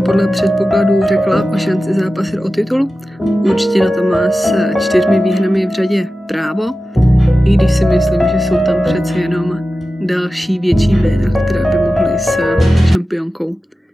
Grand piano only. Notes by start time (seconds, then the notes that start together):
Already playing: F#3 B3 D#4 B4
0.01 C5
0.08 C#5
0.38 D#5
0.71 E5
1.02 D#5
1.17 C#5
1.32 E3 B3 D#4 B4
3.20 G#3 A#3 E4
3.49 A#4
3.80 C#5
4.13 D#5
4.44 G#3 A#3 E4 E5
4.75 C#5
4.91 D#5
5.08 G#3 B3 E4 E5
6.96 D#3 F#3 B3
7.27 B4
7.59 C#5
7.83 E5
7.90 D#5
8.20 F#3 B3 D#5 E5
8.53 D#5
8.68 C#5
8.86 E3 B3 D#4 B4
10.72 A#2 G#3 E4
11.04 B4
11.35 C#5
11.65 D#5
11.96 E5
12.27 C#5
12.42 A#4
12.58 G#3 B3 E4 B4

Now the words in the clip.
podle předpokladů řekla o šanci zápasit o titul. Určitě na to má s čtyřmi výhrami v řadě právo, i když si myslím, že jsou tam přece jenom další větší jména, která by mohly s šampionkou